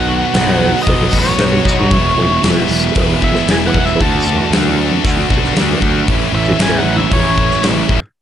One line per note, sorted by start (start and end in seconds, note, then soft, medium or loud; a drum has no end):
0.00 0.22 B1 medium
0.00 0.35 B2 medium
0.00 0.33 D#3 medium
0.00 0.33 F#3 medium
0.00 0.35 B3 loud
0.00 0.35 F#4 loud
0.00 0.89 F#5 medium
0.08 0.34 F#3 medium
0.08 0.36 B3 medium
0.08 0.36 F#4 medium
0.34 0.73 B1 medium
0.34 0.86 D#3 medium
0.34 0.86 F#3 medium
0.34 0.87 B3 medium
0.34 1.64 D#4 medium
0.34 0.88 F#4 medium
0.34 snare loud
0.34 open hi-hat medium
0.62 1.12 B3 medium
0.83 1.39 B2 medium
0.83 1.19 D#5 medium
0.83 open hi-hat medium
0.87 1.07 B1 medium
0.87 1.37 D#3 medium
0.87 1.13 F#3 medium
0.87 1.12 B3 loud
0.87 1.10 F#4 medium
0.87 kick loud
1.12 1.33 A1 medium
1.12 1.38 F#3 medium
1.12 1.38 B3 medium
1.12 1.39 F#4 medium
1.12 kick medium
1.20 2.47 C#5 medium
1.26 snare soft
1.37 1.58 B1 medium
1.37 1.89 B2 loud
1.37 1.88 D#3 medium
1.37 1.65 F#3 medium
1.37 1.63 B3 medium
1.37 1.62 F#4 medium
1.37 snare loud
1.37 open hi-hat medium
1.63 1.85 B1 medium
1.63 1.90 F#3 medium
1.63 1.90 B3 medium
1.63 1.92 D#4 medium
1.63 1.89 F#4 medium
1.63 kick medium
1.89 2.11 E1 medium
1.89 2.40 E3 medium
1.89 2.17 G#3 medium
1.89 2.16 B3 loud
1.89 2.14 E4 loud
1.89 kick loud
1.89 open hi-hat medium
2.16 2.37 E1 medium
2.16 2.42 G#3 medium
2.16 2.42 B3 medium
2.16 2.43 E4 medium
2.42 2.63 E1 medium
2.42 2.93 E3 medium
2.42 2.94 G#3 medium
2.42 2.95 B3 medium
2.42 2.96 E4 medium
2.42 snare loud
2.42 open hi-hat medium
2.69 2.89 E1 medium
2.94 3.35 E1 medium
2.94 3.47 E3 medium
2.94 3.23 G#3 medium
2.94 3.22 B3 loud
2.94 3.21 E4 medium
2.94 kick loud
2.94 open hi-hat medium
3.22 3.48 G#3 medium
3.22 3.49 B3 medium
3.22 3.49 E4 medium
3.22 3.48 E5 medium
3.22 kick medium
3.36 snare soft
3.48 3.68 E1 loud
3.48 3.99 E3 medium
3.48 3.75 G#3 medium
3.48 3.74 B3 medium
3.48 3.73 E4 medium
3.48 3.56 G#5 medium
3.48 snare loud
3.48 open hi-hat medium
3.67 3.85 F#5 medium
3.74 3.93 E1 loud
3.74 4.00 G#3 medium
3.74 3.99 B3 medium
3.74 3.99 E4 medium
3.74 kick medium
3.85 4.02 E5 medium
4.00 4.39 D2 medium
4.00 4.52 D3 medium
4.00 4.28 A3 medium
4.00 4.26 D4 loud
4.00 4.25 F#4 loud
4.00 4.50 A5 medium
4.00 kick loud
4.00 open hi-hat soft
4.26 4.54 A3 medium
4.26 4.53 D4 medium
4.26 4.54 F#4 medium
4.51 4.90 D2 medium
4.51 5.03 D3 medium
4.51 5.04 A3 medium
4.51 5.05 D4 medium
4.51 snare loud
4.51 open hi-hat medium
4.55 5.06 F#4 medium
5.04 5.24 D2 loud
5.04 5.55 D3 medium
5.04 5.31 A3 loud
5.04 5.31 D4 medium
5.04 5.29 F#4 loud
5.04 kick loud
5.04 open hi-hat medium
5.30 5.50 B1 medium
5.30 5.56 A3 medium
5.30 5.57 D4 medium
5.30 5.58 F#4 medium
5.30 kick medium
5.44 snare soft
5.55 5.75 D2 medium
5.55 6.07 D3 medium
5.55 5.83 A3 medium
5.55 5.82 D4 medium
5.55 snare loud
5.55 open hi-hat medium
5.59 5.80 F#4 medium
5.81 6.01 D2 loud
5.81 6.08 A3 medium
5.81 6.07 D4 medium
5.81 6.06 F#4 medium
5.81 kick medium
6.08 6.28 A1 medium
6.08 6.60 A2 loud
6.08 6.58 E3 loud
6.08 6.35 A3 medium
6.08 6.33 C#4 loud
6.08 6.32 E4 loud
6.08 kick loud
6.08 open hi-hat medium
6.33 6.53 A1 medium
6.33 6.59 A3 medium
6.33 6.59 C#4 medium
6.33 6.60 E4 medium
6.33 6.59 E5 medium
6.59 6.79 A1 medium
6.59 7.11 E3 medium
6.59 7.11 A3 medium
6.59 7.12 C#4 medium
6.59 7.13 E4 medium
6.59 6.79 G#5 loud
6.59 snare loud
6.59 open hi-hat medium
6.79 6.97 F#5 medium
6.84 7.04 A1 medium
6.97 7.13 E5 medium
7.11 7.50 A1 medium
7.11 7.64 A2 medium
7.11 7.61 E3 medium
7.11 7.38 A3 loud
7.11 7.37 C#4 loud
7.11 7.35 E4 loud
7.11 7.64 C#5 medium
7.11 kick loud
7.11 open hi-hat medium
7.36 7.63 A3 medium
7.36 7.63 C#4 medium
7.36 7.64 E4 medium
7.36 kick medium
7.51 snare soft
7.62 7.82 A1 medium
7.62 8.00 A2 medium
7.62 8.00 E3 medium
7.62 7.91 A3 medium
7.62 7.90 C#4 medium
7.62 7.89 E4 medium
7.62 snare loud
7.62 open hi-hat medium
7.89 8.00 A1 loud
7.89 8.00 A3 medium
7.89 8.00 C#4 medium
7.89 8.00 E4 medium
7.89 kick medium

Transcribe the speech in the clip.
has like a 17 point list of what they want to focus on in the future to kind of like take care of people. Oh, okay.